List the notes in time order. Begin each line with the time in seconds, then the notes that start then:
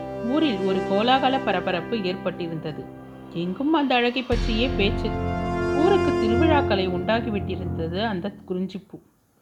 Already playing: C2 E3 G3 G4
4.30 F2 F3 A3 F4 F5, concert bass drum, crash
4.37 F2
4.44 F2
4.50 F2
4.56 F2
4.62 F2
4.69 F2
4.75 F2
4.81 F2
4.87 F2
4.94 F2
5.00 F2
5.07 F2
5.14 F2
5.20 F2
5.26 F2
5.34 F2
5.40 F2
5.46 F2
5.53 F2
5.60 F2
5.66 F2
5.72 F2
5.79 F2
5.85 F2
5.92 F2
5.98 F2
6.05 F2
6.11 F2
6.18 F2
6.24 F2
6.30 F2
6.37 F2
6.44 F2
6.50 F2
6.56 F2
6.62 F2
6.69 F2
6.75 F2
6.82 F2
6.88 F2
6.94 F2
7.01 F2
7.07 F2
7.14 F2
7.20 F2
7.26 F2
7.33 F2
7.40 F2
7.46 F2
7.53 F2
7.59 F2
7.65 F2
7.71 F2
7.78 F2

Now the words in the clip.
ஊரில் ஒரு கோலாகல பரபரப்பு ஏற்பட்டிருந்தது. எங்கும் அந்த அழகை பற்றியே பேச்சு. ஊருக்கு திருவிழாக்களை உண்டாகிவிட்டிருந்தது அந்த குறிஞ்சிப்பூ